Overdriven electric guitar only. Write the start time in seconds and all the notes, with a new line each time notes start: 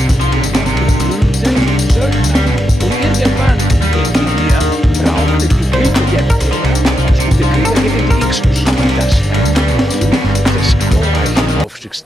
0.21 F3
0.32 C3
0.55 C3
0.66 C3
1.56 A#2
1.67 C3
2.12 G2
2.35 G3
2.46 B2
2.92 B2
3.03 G2
3.25 G2
3.37 B2
3.60 G2
3.82 G3
3.93 D#3
4.15 D#3
4.27 D#3
5.17 D3
5.28 D#3
5.73 C3
5.96 C4
6.07 D#3
6.52 F3
6.63 C3
6.86 C3
6.97 F3
7.20 C3
7.43 F3
7.54 C3
7.76 C3
7.88 C3
8.78 A#2
8.89 C3
9.34 G2
9.56 G3
9.68 B2
10.13 B2
10.24 G2
10.47 G2
10.58 B2
10.81 G2
11.03 G3
11.14 D#3
11.37 D#3
11.49 D#3